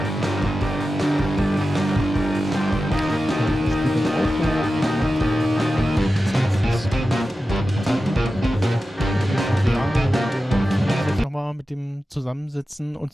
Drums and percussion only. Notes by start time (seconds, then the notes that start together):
0.05 open hi-hat
0.23 snare, open hi-hat
0.42 kick, open hi-hat
0.61 kick, open hi-hat
0.81 open hi-hat
1.00 snare, open hi-hat
1.19 kick, open hi-hat
1.38 kick, open hi-hat
1.57 open hi-hat
1.75 snare, open hi-hat
1.95 kick, open hi-hat
2.16 kick, open hi-hat
2.35 open hi-hat
2.43 snare
2.52 snare, open hi-hat
2.72 kick, open hi-hat
2.92 kick, open hi-hat
3.01 snare
3.10 open hi-hat
3.29 snare, open hi-hat
3.47 kick, open hi-hat
3.66 kick, open hi-hat
3.86 open hi-hat
3.96 snare
4.05 snare, open hi-hat
4.25 kick, open hi-hat
4.43 kick, open hi-hat
4.64 open hi-hat
4.82 snare, open hi-hat
5.02 kick, open hi-hat
5.20 kick, open hi-hat
5.40 open hi-hat
5.60 snare, open hi-hat
5.78 kick, open hi-hat
5.97 kick, crash
6.16 snare, ride
6.35 snare, ride
6.54 ride
6.63 kick
6.73 ride
6.91 kick, ride
7.11 snare, ride
7.30 ride
7.50 kick, ride
7.69 ride
7.86 snare, ride
8.06 ride
8.16 kick
8.25 ride
8.44 kick, ride
8.62 snare, ride
8.81 ride
9.01 kick, crash
9.21 snare, ride
9.38 snare, ride
9.57 ride
9.67 kick
9.75 ride
9.95 kick, ride
10.14 snare, ride
10.32 ride
10.51 kick, ride
10.71 snare, ride
10.90 snare, ride
11.08 ride
11.18 kick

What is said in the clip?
ähm, genau. Dann spielt das Outro und äh, wir sehen als letztes Ulf und Tanja. Und Ulf meint so, ja, äh, wir versuchen das jetzt nochmal mit dem Zusammensitzen und